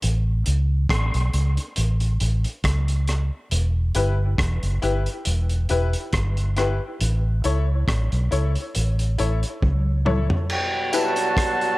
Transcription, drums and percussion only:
0.02 closed hi-hat medium
0.46 closed hi-hat medium
0.89 kick loud
0.89 cross-stick loud
0.89 closed hi-hat medium
1.14 closed hi-hat soft
1.33 closed hi-hat medium
1.57 closed hi-hat soft
1.76 closed hi-hat medium
2.00 closed hi-hat soft
2.20 closed hi-hat medium
2.44 closed hi-hat soft
2.64 kick loud
2.64 cross-stick medium
2.64 closed hi-hat medium
2.88 closed hi-hat medium
3.08 cross-stick medium
3.08 closed hi-hat medium
3.51 closed hi-hat medium
3.95 closed hi-hat medium
4.38 kick loud
4.38 cross-stick loud
4.38 closed hi-hat medium
4.63 closed hi-hat soft
4.82 closed hi-hat medium
5.06 closed hi-hat soft
5.25 closed hi-hat loud
5.49 closed hi-hat soft
5.69 closed hi-hat medium
5.93 closed hi-hat medium
6.13 kick loud
6.13 cross-stick loud
6.13 closed hi-hat medium
6.37 closed hi-hat medium
6.57 cross-stick medium
6.57 closed hi-hat medium
7.00 closed hi-hat medium
7.44 closed hi-hat medium
7.88 kick loud
7.88 cross-stick loud
7.88 closed hi-hat medium
8.12 closed hi-hat soft
8.32 closed hi-hat medium
8.55 closed hi-hat medium
8.75 closed hi-hat medium
8.99 closed hi-hat soft
9.19 closed hi-hat medium
9.43 closed hi-hat soft
9.62 kick loud
9.62 high tom soft
10.06 mid tom medium
10.30 floor tom medium
10.50 crash loud
10.93 closed hi-hat medium
10.93 tambourine medium
11.16 closed hi-hat medium
11.37 kick loud
11.37 cross-stick loud
11.37 closed hi-hat medium
11.61 closed hi-hat soft

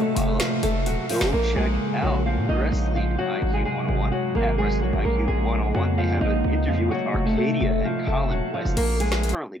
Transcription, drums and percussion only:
0.17 closed hi-hat medium
0.40 snare loud
0.40 closed hi-hat medium
0.63 closed hi-hat medium
0.86 closed hi-hat medium
1.09 open hi-hat medium
1.21 snare loud
8.77 closed hi-hat medium
8.77 crash loud
9.00 closed hi-hat medium
9.12 snare medium
9.23 closed hi-hat soft
9.29 closed hi-hat medium

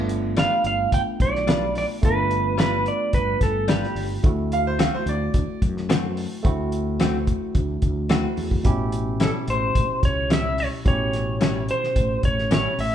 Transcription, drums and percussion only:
0.09 closed hi-hat medium
0.37 snare loud
0.37 closed hi-hat medium
0.64 closed hi-hat medium
0.92 kick medium
0.92 closed hi-hat medium
1.20 kick medium
1.20 closed hi-hat medium
1.35 snare soft
1.48 snare loud
1.48 closed hi-hat medium
1.75 snare soft
1.75 open hi-hat medium
2.03 kick loud
2.03 closed hi-hat medium
2.31 closed hi-hat medium
2.59 snare loud
2.59 closed hi-hat medium
2.86 closed hi-hat medium
3.13 kick medium
3.13 closed hi-hat medium
3.41 kick medium
3.41 snare soft
3.41 closed hi-hat medium
3.68 snare loud
3.68 closed hi-hat medium
3.84 snare soft
3.96 open hi-hat medium
4.24 kick loud
4.24 closed hi-hat medium
4.52 closed hi-hat medium
4.79 snare loud
4.79 closed hi-hat loud
5.07 closed hi-hat medium
5.34 kick medium
5.34 closed hi-hat medium
5.62 kick medium
5.62 closed hi-hat medium
5.77 snare soft
5.90 snare loud
5.90 closed hi-hat medium
6.17 open hi-hat medium
6.45 kick loud
6.45 closed hi-hat medium
6.72 closed hi-hat medium
7.00 snare loud
7.00 closed hi-hat medium
7.27 kick medium
7.27 closed hi-hat medium
7.55 kick medium
7.55 closed hi-hat medium
7.82 kick medium
7.82 closed hi-hat medium
8.09 snare loud
8.09 closed hi-hat medium
8.37 open hi-hat medium
8.51 kick medium
8.65 kick loud
8.65 closed hi-hat medium
8.92 closed hi-hat medium
9.20 snare loud
9.20 closed hi-hat medium
9.48 closed hi-hat medium
9.75 kick medium
9.75 closed hi-hat medium
10.03 kick medium
10.03 closed hi-hat medium
10.30 snare loud
10.30 closed hi-hat medium
10.58 open hi-hat medium
10.86 kick loud
10.86 closed hi-hat medium
11.13 snare soft
11.13 closed hi-hat medium
11.41 snare loud
11.41 closed hi-hat medium
11.69 closed hi-hat medium
11.84 snare soft
11.96 kick medium
11.96 closed hi-hat medium
12.23 kick medium
12.23 closed hi-hat medium
12.39 snare soft
12.51 snare loud
12.51 closed hi-hat medium
12.79 open hi-hat medium

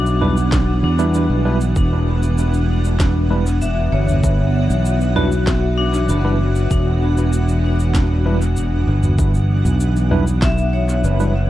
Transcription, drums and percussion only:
0.06 cabasa soft
0.21 mid tom medium
0.37 cabasa soft
0.52 kick loud
0.52 snare medium
0.52 cabasa soft
0.99 cabasa soft
1.14 cabasa medium
1.61 cabasa soft
1.76 kick loud
1.76 cabasa soft
2.23 cabasa soft
2.38 cabasa soft
2.54 cabasa soft
2.85 cabasa soft
3.00 kick loud
3.00 snare medium
3.00 cabasa soft
3.46 cabasa soft
3.62 mid tom medium
3.62 cabasa soft
4.08 mid tom medium
4.08 cabasa soft
4.24 kick loud
4.24 cabasa soft
4.70 cabasa soft
4.85 cabasa medium
5.01 cabasa soft
5.16 mid tom medium
5.32 cabasa soft
5.47 kick loud
5.47 snare medium
5.47 cabasa medium
5.94 cabasa soft
6.09 cabasa medium
6.56 cabasa soft
6.71 kick loud
6.71 cabasa medium
7.17 cabasa soft
7.33 cabasa medium
7.49 cabasa soft
7.80 cabasa soft
7.95 kick loud
7.95 snare medium
7.95 cabasa medium
8.42 cabasa soft
8.57 mid tom medium
8.57 cabasa soft
9.03 mid tom medium
9.03 cabasa soft
9.19 kick loud
9.19 cabasa medium
9.34 cabasa soft
9.65 mid tom medium
9.65 cabasa soft
9.80 cabasa medium
9.96 cabasa soft
10.11 mid tom medium
10.27 cabasa soft
10.42 kick loud
10.42 snare medium
10.42 cabasa medium
10.58 cabasa soft
10.89 cabasa soft
11.04 cabasa medium
11.20 cabasa soft

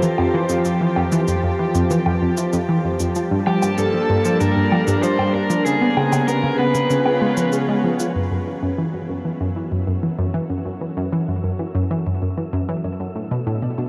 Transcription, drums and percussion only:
0.03 shaker soft
0.18 low woodblock soft
0.49 shaker medium
0.65 shaker soft
0.96 low woodblock medium
1.12 shaker medium
1.28 shaker medium
1.75 shaker medium
1.90 shaker medium
2.06 low woodblock soft
2.37 shaker medium
2.53 shaker soft
3.00 shaker medium
3.15 shaker soft
3.47 low woodblock medium
3.62 low woodblock soft
3.62 shaker medium
3.78 shaker medium
4.25 shaker medium
4.41 shaker soft
4.72 low woodblock medium
4.88 shaker medium
5.03 shaker soft
5.19 low woodblock medium
5.50 shaker medium
5.66 shaker medium
5.97 low woodblock medium
6.13 low woodblock medium
6.13 shaker medium
6.28 shaker medium
6.75 shaker medium
6.90 shaker soft
7.06 low woodblock medium
7.37 shaker medium
7.53 shaker medium
8.00 shaker medium

